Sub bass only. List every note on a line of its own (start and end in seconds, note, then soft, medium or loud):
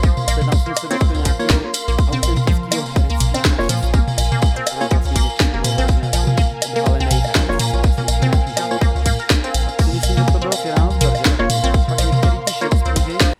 0.00 0.13 A#1 loud
0.28 0.39 A#1 loud
1.15 1.24 C#2 loud
1.25 1.37 A#1 loud
1.50 1.61 A#1 loud
1.88 1.97 A#1 medium
2.23 2.35 A#1 loud
3.10 3.19 C#2 medium
3.20 3.32 A#1 loud
3.59 3.68 F1 medium
3.69 3.81 A#2 loud
3.83 4.03 A#1 loud
4.18 4.30 A#1 loud
5.05 5.14 C#2 medium
5.16 5.27 A#1 medium
5.54 5.63 F1 medium
5.64 5.76 A#2 loud
5.78 5.98 A#1 loud
6.13 6.25 A#1 loud
7.00 7.09 C#2 medium
7.11 7.22 A#1 loud
7.49 7.58 F1 medium
7.59 7.71 A#2 loud
7.73 7.93 A#1 loud
8.08 8.20 A#1 loud
8.95 9.07 C#2 loud
9.06 9.17 A#2 loud
9.55 9.66 A#1 loud
10.03 10.15 A#1 loud
10.90 10.99 C#2 loud
11.01 11.13 A#1 loud
11.39 11.48 F1 medium
11.50 11.61 A#2 loud
11.64 11.83 A#1 loud
11.98 12.10 A#1 loud
12.86 12.94 C#2 loud
12.96 13.08 A#1 loud